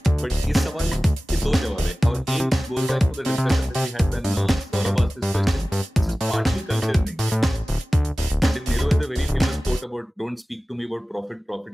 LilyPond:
<<
  \new Staff \with { instrumentName = "Analog synth bass" } { \clef bass \time 4/4 \key d \dorian \tempo 4 = 122 d,8 d,,16 d,,16 d,16 r16 d,,16 d,,16 d,16 r16 d,,16 d,,16 d,8 d,,16 r16 | c,8 c16 c16 c,16 r16 c16 c16 c,16 r16 c16 c16 c,8 c16 r16 | g,,8 g,16 g,16 g,,16 r16 g,16 g,16 g,,16 r16 g,16 g,16 g,,8 g,16 r16 | a,,8 a,16 a,16 a,,16 r16 a,16 a,16 a,,16 r16 a,16 a,16 a,,8 d,,16 r16 |
d,8 d,,16 d,,16 d,16 r16 d,,16 d,,16 d,16 r16 d,,16 d,,16 d,8 d,,16 r16 | }
  \new DrumStaff \with { instrumentName = "Drums" } \drummode { \time 4/4 <hh bd>16 hh16 hho16 hh16 <hh bd sn>16 hh16 hho16 <hh ss>16 <hh bd>16 hh16 hho16 hh16 <hh bd sn>16 hh16 hho16 hh16 | <hh bd>16 hh16 hho16 hh16 <hh bd sn>16 hh16 hho16 <hh ss>16 <hh bd>16 hh16 hho16 hh16 <hh bd sn>16 hh16 hho16 hh16 | <hh bd>16 hh16 hho16 hh16 <hh bd sn>16 hh16 hho16 <hh ss>16 <hh bd>16 hh16 hho16 hh16 <hh bd sn>16 hh16 hho16 hh16 | <hh bd>16 hh16 hho16 hh16 <hh bd sn>16 hh16 hho16 <hh ss>16 <hh bd>16 hh16 hho16 hh16 <hh bd sn>16 hh16 hho16 hh16 |
<hh bd>16 hh16 hho16 hh16 <hh bd sn>16 hh16 hho16 <hh ss>16 <hh bd>16 hh16 hho16 hh16 <hh bd sn>16 hh16 hho16 hh16 | }
>>